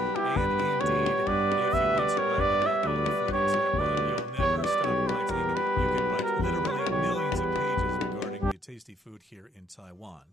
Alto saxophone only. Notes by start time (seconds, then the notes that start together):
Already playing: G4
0.18 E4
0.37 G4
0.83 G4
1.28 B4
1.74 B4
1.96 B4
2.18 A#4
2.38 B4
2.63 C#5
2.84 B4
3.32 G4
3.80 B4
4.39 G4
4.58 C#5
4.63 B4
4.81 G4
5.08 G4
5.32 G4
5.55 G4
6.20 F#4
6.42 G4
6.66 A#4
6.72 G4
6.78 A#4
6.91 G4
7.13 G4
7.34 G4
8.43 D4